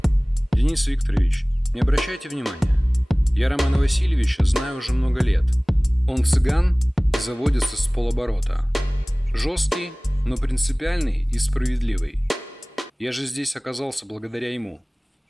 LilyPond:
<<
  \new Staff \with { instrumentName = "Sub bass" } { \clef bass \time 4/4 \key e \dorian \tempo 4 = 93 e,,8. e,,8. fis,,8 e,,8. e,,16 r4 | b,,8. b,,8. cis,8 b,,8. d,16 r8 a,,8 | b,,8. b,,8. cis,8 b,,8. b,,16 r4 | e,,8. e,,8. fis,,8 e,,8. g,,16 r8 fis,,8 |
e,,8. e,,8. fis,,8 e,,8. e,,16 r4 | }
  \new DrumStaff \with { instrumentName = "Drums" } \drummode { \time 4/4 <hh bd>8 hh16 bd16 hh8 hh16 bd16 hh8 hh16 bd16 <hh ss sn>8 hh16 sn16 | <hh bd>8 hh16 bd16 hh8 <hh ss sn>16 bd16 hh8 hh16 bd16 <hh ss sn>8 hh8 | <hh bd>8 hh16 bd16 hh8 hh16 bd16 <hh bd>8 hh16 bd16 <hh ss sn>8 <hh bd>16 sn16 | hh8 hh8 hh8 <hh ss sn>8 hh8 hh8 <hh ss sn>8 hh8 |
hh8 hh8 hh8 hh8 hh8 hh8 <hh ss sn>8 hh16 sn16 | }
>>